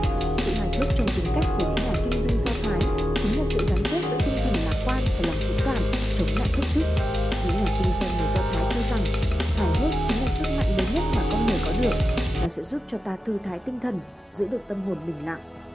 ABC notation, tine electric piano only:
X:1
M:4/4
L:1/8
Q:1/4=173
K:Ab
V:1 name="Tine electric piano"
[E,DF_GA]4- [E,DFGA] z2 [E,DFGA] | [E,DF_GA]4- [E,DFGA] z2 [E,DFGA] | [E,DF_GA]4- [E,DFGA] z2 [E,DFGA] | [A,GBc]4- [A,GBc] z2 [A,GBc] |
[A,GBc]4- [A,GBc] z2 [A,GBc] | [A,GBc]4- [A,GBc] z2 [A,GBc] | [A,GBc]4- [A,GBc] z2 [A,GBc] | [E,DE_GA]4- [E,DEGA] z2 [E,DFGA] |
[E,DE_GA]4- [E,DEGA] z2 [E,DFGA] |]